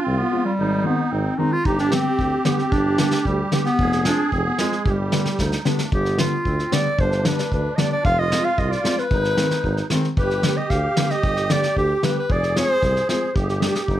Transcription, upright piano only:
0.31 0.45 F3 medium
0.31 0.45 G#3 medium
0.31 0.46 C4 medium
0.83 0.98 D#3 medium
0.83 0.98 G#3 medium
0.83 0.99 C4 medium
1.38 1.52 D#3 medium
1.38 1.52 G#3 medium
1.38 1.53 C4 medium
1.92 2.05 D3 soft
1.92 2.06 G3 medium
1.92 2.06 B3 medium
2.45 2.59 D3 medium
2.45 2.59 G3 medium
2.45 2.59 B3 medium
2.99 3.12 D3 medium
2.99 3.13 G3 medium
2.99 3.13 B3 medium
3.52 3.65 D3 medium
3.52 3.66 G3 medium
3.52 3.66 B3 medium
4.05 4.19 F3 medium
4.05 4.19 G#3 soft
4.05 4.19 C4 medium
4.58 4.72 F3 medium
4.58 4.72 G#3 medium
4.58 4.73 C4 medium
5.12 5.26 D3 medium
5.12 5.26 G3 medium
5.12 5.26 B3 medium
5.65 5.79 D3 medium
5.65 5.79 G3 medium
5.65 5.79 B3 medium
6.19 6.32 D3 medium
6.19 6.33 G3 medium
6.19 6.33 B3 medium
6.72 6.85 D3 medium
6.72 6.86 G3 medium
6.72 6.86 B3 medium
7.25 7.39 D3 medium
7.25 7.39 G3 medium
7.25 7.39 B3 medium
7.78 7.92 D3 medium
7.78 7.92 G3 medium
7.78 7.92 B3 medium
8.31 8.45 F3 medium
8.31 8.45 G#3 medium
8.31 8.45 C4 medium
8.83 8.97 F3 medium
8.83 8.98 G#3 medium
8.83 8.98 C4 medium
9.37 9.51 D#3 medium
9.37 9.51 G#3 medium
9.37 9.52 C4 medium
9.90 10.04 D#3 medium
9.90 10.04 G#3 medium
9.90 10.05 C4 medium
10.44 10.57 D3 medium
10.44 10.57 G3 medium
10.44 10.58 B3 medium
10.96 11.10 D3 medium
10.96 11.11 G3 medium
10.96 11.11 B3 medium
11.50 11.63 D3 medium
11.50 11.63 G3 soft
11.50 11.64 B3 medium
12.03 12.16 D3 medium
12.03 12.17 G3 medium
12.03 12.17 B3 medium
12.55 12.69 F3 medium
12.55 12.69 G#3 medium
12.55 12.69 C4 medium
13.08 13.22 F3 medium
13.08 13.22 G#3 medium
13.08 13.22 C4 medium
13.61 13.75 G3 medium
13.61 13.75 B3 soft
13.61 13.75 D4 medium

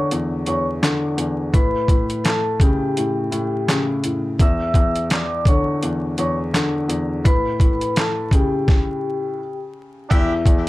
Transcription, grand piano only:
0.00 0.12 E2 medium
0.00 0.81 D3 medium
0.12 0.46 E2 medium
0.47 1.16 E2 medium
0.82 1.54 D3 medium
1.17 1.53 E2 medium
1.53 1.88 A2 medium
1.90 2.96 A2 medium
2.61 3.67 C#3 medium
2.98 3.30 A2 medium
3.32 4.03 A2 medium
3.68 4.39 C#3 medium
4.05 4.40 A2 medium
4.40 4.73 E2 medium
4.75 5.81 E2 medium
5.49 6.52 D3 medium
5.83 6.17 E2 medium
6.18 6.87 E2 medium
6.53 7.25 D3 medium
6.88 7.24 E2 medium
7.24 7.59 A2 medium
7.60 9.39 A2 medium
8.32 10.11 C#3 medium
10.12 10.44 E2 medium
10.46 10.68 E2 medium

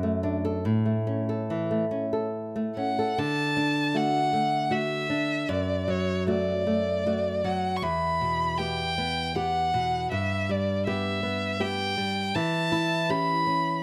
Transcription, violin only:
2.77 3.20 F#5 medium
3.19 3.98 A5 medium
3.96 4.73 F#5 medium
4.72 5.50 E5 medium
5.48 5.91 D5 medium
5.90 6.28 C#5 medium
6.29 7.46 D5 medium
7.45 7.78 F#5 medium
7.76 7.84 C#6 medium
7.82 8.60 B5 medium
8.58 9.36 G5 medium
9.35 10.11 F#5 medium
10.11 10.52 E5 medium
10.50 10.86 D5 medium
10.86 11.62 E5 medium
11.61 12.37 G5 medium
12.35 13.12 A5 medium
13.10 13.83 B5 medium

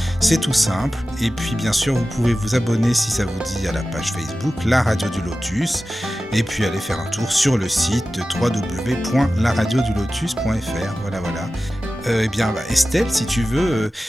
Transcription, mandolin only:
6.02 6.12 B3 medium
6.02 6.13 G4 medium
6.02 6.13 D5 medium
6.02 6.13 G5 loud
6.60 6.70 B3 medium
6.60 6.71 G4 medium
6.60 6.71 D5 loud
6.60 6.71 G5 loud
7.18 7.28 B3 medium
7.18 7.28 G4 medium
7.18 7.29 D5 loud
7.18 7.29 G5 loud
7.76 7.86 B3 medium
7.76 7.87 G4 loud
7.76 7.87 D5 medium
7.76 7.87 G5 loud
8.34 8.44 C4 medium
8.34 8.45 F4 loud
8.34 8.45 C5 loud
8.34 8.45 A5 loud
8.92 9.03 C4 medium
8.92 9.03 F4 medium
8.92 9.03 C5 loud
8.92 9.03 A5 loud
9.51 9.61 C4 medium
9.51 9.61 F4 loud
9.51 9.61 C5 loud
9.51 9.61 A5 medium
10.08 10.19 C4 medium
10.08 10.19 F4 medium
10.08 10.19 C5 medium
10.08 10.19 A5 medium
10.67 10.77 C4 medium
10.67 10.77 E4 medium
10.67 10.77 C5 loud
10.67 10.77 G5 loud
11.24 11.35 C4 medium
11.24 11.35 E4 medium
11.24 11.35 C5 loud
11.24 11.35 G5 loud
11.82 11.92 B3 medium
11.82 11.93 G4 medium
11.82 11.93 D5 medium
11.82 11.93 G5 medium
12.40 12.51 B3 medium
12.40 12.51 G4 loud
12.40 12.51 D5 loud
12.40 12.51 G5 loud
12.98 13.08 C4 loud
12.98 13.09 E4 medium
12.98 13.09 C5 loud
12.98 13.09 G5 loud
13.56 13.66 C4 medium
13.56 13.67 E4 loud
13.56 13.67 C5 loud
13.56 13.67 G5 loud

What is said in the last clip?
c'est tout simple. Et puis bien sûr, vous pouvez vous abonner si ça vous dit à la page Facebook, la radio du Lotus, et puis aller faire un tour sur le site www.laradiodulotus.fr. Voilà, voilà. Euh, eh bien, bah, Estelle, si tu veux euh,